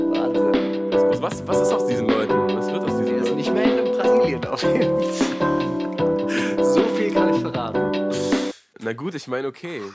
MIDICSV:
0, 0, Header, 1, 4, 480
1, 0, Start_track
1, 0, Tempo, 779221
1, 1770, Time_signature, 4, 2, 24, 8
1, 5246, End_track
2, 0, Start_track
2, 0, Title_t, "Tine electric piano"
2, 0, Program_c, 0, 4
2, 0, Note_on_c, 0, 55, 76
2, 0, Note_on_c, 0, 62, 69
2, 0, Note_on_c, 0, 64, 69
2, 0, Note_on_c, 0, 71, 82
2, 181, Note_off_c, 0, 55, 0
2, 182, Note_off_c, 0, 62, 0
2, 184, Note_off_c, 0, 64, 0
2, 185, Note_off_c, 0, 71, 0
2, 209, Note_on_c, 0, 55, 66
2, 212, Note_on_c, 0, 62, 60
2, 215, Note_on_c, 0, 64, 59
2, 219, Note_on_c, 0, 71, 72
2, 540, Note_off_c, 0, 55, 0
2, 541, Note_off_c, 0, 62, 0
2, 543, Note_off_c, 0, 64, 0
2, 545, Note_off_c, 0, 71, 0
2, 566, Note_on_c, 0, 55, 76
2, 569, Note_on_c, 0, 62, 72
2, 573, Note_on_c, 0, 64, 73
2, 575, Note_on_c, 0, 71, 85
2, 684, Note_off_c, 0, 55, 0
2, 685, Note_off_c, 0, 62, 0
2, 687, Note_off_c, 0, 64, 0
2, 688, Note_off_c, 0, 71, 0
2, 930, Note_on_c, 0, 55, 81
2, 933, Note_on_c, 0, 62, 73
2, 937, Note_on_c, 0, 66, 73
2, 940, Note_on_c, 0, 71, 86
2, 1382, Note_off_c, 0, 55, 0
2, 1383, Note_off_c, 0, 62, 0
2, 1386, Note_off_c, 0, 66, 0
2, 1387, Note_off_c, 0, 71, 0
2, 1411, Note_on_c, 0, 55, 86
2, 1414, Note_on_c, 0, 62, 76
2, 1417, Note_on_c, 0, 66, 79
2, 1421, Note_on_c, 0, 71, 93
2, 1741, Note_off_c, 0, 55, 0
2, 1742, Note_off_c, 0, 62, 0
2, 1744, Note_off_c, 0, 66, 0
2, 1746, Note_off_c, 0, 71, 0
2, 1765, Note_on_c, 0, 57, 70
2, 1767, Note_on_c, 0, 60, 69
2, 1771, Note_on_c, 0, 66, 68
2, 1773, Note_on_c, 0, 71, 81
2, 2101, Note_off_c, 0, 57, 0
2, 2102, Note_off_c, 0, 60, 0
2, 2104, Note_off_c, 0, 66, 0
2, 2105, Note_off_c, 0, 71, 0
2, 2127, Note_on_c, 0, 57, 68
2, 2132, Note_on_c, 0, 60, 64
2, 2135, Note_on_c, 0, 66, 62
2, 2137, Note_on_c, 0, 71, 73
2, 2459, Note_off_c, 0, 57, 0
2, 2461, Note_off_c, 0, 60, 0
2, 2463, Note_off_c, 0, 66, 0
2, 2464, Note_off_c, 0, 71, 0
2, 2484, Note_on_c, 0, 57, 79
2, 2488, Note_on_c, 0, 60, 75
2, 2490, Note_on_c, 0, 66, 73
2, 2493, Note_on_c, 0, 71, 86
2, 2603, Note_off_c, 0, 57, 0
2, 2605, Note_off_c, 0, 60, 0
2, 2606, Note_off_c, 0, 66, 0
2, 2607, Note_off_c, 0, 71, 0
2, 2847, Note_on_c, 0, 54, 77
2, 2850, Note_on_c, 0, 62, 71
2, 2853, Note_on_c, 0, 64, 72
2, 2857, Note_on_c, 0, 72, 88
2, 3300, Note_off_c, 0, 54, 0
2, 3302, Note_off_c, 0, 62, 0
2, 3303, Note_off_c, 0, 64, 0
2, 3306, Note_off_c, 0, 72, 0
2, 3327, Note_on_c, 0, 54, 88
2, 3330, Note_on_c, 0, 62, 78
2, 3334, Note_on_c, 0, 64, 77
2, 3336, Note_on_c, 0, 72, 93
2, 3659, Note_off_c, 0, 54, 0
2, 3660, Note_off_c, 0, 62, 0
2, 3662, Note_off_c, 0, 64, 0
2, 3663, Note_off_c, 0, 72, 0
2, 3686, Note_on_c, 0, 55, 74
2, 3690, Note_on_c, 0, 62, 68
2, 3693, Note_on_c, 0, 64, 69
2, 3696, Note_on_c, 0, 71, 83
2, 4022, Note_off_c, 0, 55, 0
2, 4024, Note_off_c, 0, 62, 0
2, 4025, Note_off_c, 0, 64, 0
2, 4026, Note_off_c, 0, 71, 0
2, 4046, Note_on_c, 0, 55, 66
2, 4049, Note_on_c, 0, 62, 64
2, 4051, Note_on_c, 0, 64, 65
2, 4055, Note_on_c, 0, 71, 74
2, 4378, Note_off_c, 0, 55, 0
2, 4380, Note_off_c, 0, 62, 0
2, 4381, Note_off_c, 0, 64, 0
2, 4383, Note_off_c, 0, 71, 0
2, 4403, Note_on_c, 0, 55, 79
2, 4405, Note_on_c, 0, 62, 74
2, 4410, Note_on_c, 0, 64, 72
2, 4413, Note_on_c, 0, 71, 89
2, 4522, Note_off_c, 0, 55, 0
2, 4523, Note_off_c, 0, 62, 0
2, 4526, Note_off_c, 0, 64, 0
2, 4527, Note_off_c, 0, 71, 0
2, 4768, Note_on_c, 0, 55, 78
2, 4769, Note_on_c, 0, 62, 77
2, 4772, Note_on_c, 0, 66, 73
2, 4775, Note_on_c, 0, 71, 89
2, 5221, Note_off_c, 0, 55, 0
2, 5222, Note_off_c, 0, 62, 0
2, 5223, Note_off_c, 0, 66, 0
2, 5225, Note_off_c, 0, 71, 0
2, 5246, End_track
3, 0, Start_track
3, 0, Title_t, "Fingered electric bass"
3, 0, Program_c, 1, 33
3, 694, Note_on_c, 1, 35, 98
3, 766, Note_off_c, 1, 35, 0
3, 811, Note_on_c, 1, 31, 87
3, 936, Note_on_c, 1, 38, 82
3, 946, Note_off_c, 1, 31, 0
3, 1007, Note_off_c, 1, 38, 0
3, 1175, Note_on_c, 1, 31, 81
3, 1247, Note_off_c, 1, 31, 0
3, 1417, Note_on_c, 1, 31, 90
3, 1487, Note_off_c, 1, 31, 0
3, 1771, Note_on_c, 1, 33, 92
3, 1847, Note_off_c, 1, 33, 0
3, 2613, Note_on_c, 1, 40, 98
3, 2686, Note_off_c, 1, 40, 0
3, 2855, Note_on_c, 1, 38, 75
3, 2927, Note_off_c, 1, 38, 0
3, 2972, Note_on_c, 1, 38, 86
3, 3048, Note_off_c, 1, 38, 0
3, 3335, Note_on_c, 1, 38, 86
3, 3407, Note_off_c, 1, 38, 0
3, 3453, Note_on_c, 1, 36, 89
3, 3528, Note_off_c, 1, 36, 0
3, 3690, Note_on_c, 1, 40, 95
3, 3766, Note_off_c, 1, 40, 0
3, 4535, Note_on_c, 1, 35, 94
3, 4607, Note_off_c, 1, 35, 0
3, 4651, Note_on_c, 1, 31, 88
3, 4772, Note_on_c, 1, 38, 82
3, 4782, Note_off_c, 1, 31, 0
3, 4845, Note_off_c, 1, 38, 0
3, 5013, Note_on_c, 1, 31, 83
3, 5086, Note_off_c, 1, 31, 0
3, 5246, End_track
4, 0, Start_track
4, 0, Title_t, "Drums"
4, 90, Note_on_c, 9, 42, 98
4, 151, Note_off_c, 9, 42, 0
4, 213, Note_on_c, 9, 42, 53
4, 274, Note_off_c, 9, 42, 0
4, 331, Note_on_c, 9, 38, 106
4, 331, Note_on_c, 9, 42, 74
4, 392, Note_off_c, 9, 38, 0
4, 393, Note_off_c, 9, 42, 0
4, 452, Note_on_c, 9, 42, 48
4, 513, Note_off_c, 9, 42, 0
4, 567, Note_on_c, 9, 42, 88
4, 628, Note_off_c, 9, 42, 0
4, 692, Note_on_c, 9, 42, 55
4, 754, Note_off_c, 9, 42, 0
4, 808, Note_on_c, 9, 42, 66
4, 811, Note_on_c, 9, 36, 115
4, 870, Note_off_c, 9, 42, 0
4, 873, Note_off_c, 9, 36, 0
4, 937, Note_on_c, 9, 42, 54
4, 999, Note_off_c, 9, 42, 0
4, 1051, Note_on_c, 9, 42, 86
4, 1112, Note_off_c, 9, 42, 0
4, 1175, Note_on_c, 9, 42, 55
4, 1236, Note_off_c, 9, 42, 0
4, 1286, Note_on_c, 9, 38, 108
4, 1288, Note_on_c, 9, 42, 70
4, 1347, Note_off_c, 9, 38, 0
4, 1350, Note_off_c, 9, 42, 0
4, 1412, Note_on_c, 9, 42, 51
4, 1474, Note_off_c, 9, 42, 0
4, 1534, Note_on_c, 9, 42, 96
4, 1595, Note_off_c, 9, 42, 0
4, 1653, Note_on_c, 9, 42, 51
4, 1714, Note_off_c, 9, 42, 0
4, 1770, Note_on_c, 9, 36, 115
4, 1771, Note_on_c, 9, 42, 76
4, 1832, Note_off_c, 9, 36, 0
4, 1833, Note_off_c, 9, 42, 0
4, 1889, Note_on_c, 9, 42, 52
4, 1951, Note_off_c, 9, 42, 0
4, 2006, Note_on_c, 9, 42, 97
4, 2068, Note_off_c, 9, 42, 0
4, 2131, Note_on_c, 9, 42, 48
4, 2192, Note_off_c, 9, 42, 0
4, 2245, Note_on_c, 9, 42, 73
4, 2248, Note_on_c, 9, 38, 113
4, 2307, Note_off_c, 9, 42, 0
4, 2309, Note_off_c, 9, 38, 0
4, 2375, Note_on_c, 9, 42, 50
4, 2436, Note_off_c, 9, 42, 0
4, 2488, Note_on_c, 9, 42, 89
4, 2550, Note_off_c, 9, 42, 0
4, 2608, Note_on_c, 9, 42, 50
4, 2670, Note_off_c, 9, 42, 0
4, 2726, Note_on_c, 9, 42, 69
4, 2730, Note_on_c, 9, 36, 116
4, 2788, Note_off_c, 9, 42, 0
4, 2792, Note_off_c, 9, 36, 0
4, 2851, Note_on_c, 9, 42, 50
4, 2912, Note_off_c, 9, 42, 0
4, 2967, Note_on_c, 9, 42, 105
4, 3029, Note_off_c, 9, 42, 0
4, 3093, Note_on_c, 9, 42, 58
4, 3155, Note_off_c, 9, 42, 0
4, 3207, Note_on_c, 9, 38, 109
4, 3209, Note_on_c, 9, 42, 75
4, 3269, Note_off_c, 9, 38, 0
4, 3271, Note_off_c, 9, 42, 0
4, 3331, Note_on_c, 9, 42, 57
4, 3393, Note_off_c, 9, 42, 0
4, 3451, Note_on_c, 9, 42, 91
4, 3513, Note_off_c, 9, 42, 0
4, 3572, Note_on_c, 9, 42, 55
4, 3634, Note_off_c, 9, 42, 0
4, 3685, Note_on_c, 9, 42, 77
4, 3690, Note_on_c, 9, 36, 123
4, 3747, Note_off_c, 9, 42, 0
4, 3751, Note_off_c, 9, 36, 0
4, 3811, Note_on_c, 9, 42, 51
4, 3872, Note_off_c, 9, 42, 0
4, 3928, Note_on_c, 9, 42, 89
4, 3989, Note_off_c, 9, 42, 0
4, 4055, Note_on_c, 9, 42, 48
4, 4116, Note_off_c, 9, 42, 0
4, 4169, Note_on_c, 9, 42, 80
4, 4174, Note_on_c, 9, 38, 122
4, 4231, Note_off_c, 9, 42, 0
4, 4236, Note_off_c, 9, 38, 0
4, 4294, Note_on_c, 9, 42, 51
4, 4355, Note_off_c, 9, 42, 0
4, 4415, Note_on_c, 9, 42, 89
4, 4477, Note_off_c, 9, 42, 0
4, 4531, Note_on_c, 9, 42, 54
4, 4593, Note_off_c, 9, 42, 0
4, 4647, Note_on_c, 9, 42, 75
4, 4650, Note_on_c, 9, 36, 120
4, 4709, Note_off_c, 9, 42, 0
4, 4712, Note_off_c, 9, 36, 0
4, 4773, Note_on_c, 9, 42, 54
4, 4835, Note_off_c, 9, 42, 0
4, 4889, Note_on_c, 9, 42, 101
4, 4951, Note_off_c, 9, 42, 0
4, 5016, Note_on_c, 9, 42, 50
4, 5078, Note_off_c, 9, 42, 0
4, 5127, Note_on_c, 9, 42, 71
4, 5128, Note_on_c, 9, 38, 112
4, 5188, Note_off_c, 9, 42, 0
4, 5190, Note_off_c, 9, 38, 0
4, 5246, End_track
0, 0, End_of_file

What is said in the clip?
Wahnsinn. Das ist groß. Was, was ist aus diesen Leuten? Was wird aus diesen Er ist Leuten? nicht mehr in Brasilien auf jeden Fall. So viel kann ich verraten. Na gut, ich meine, okay.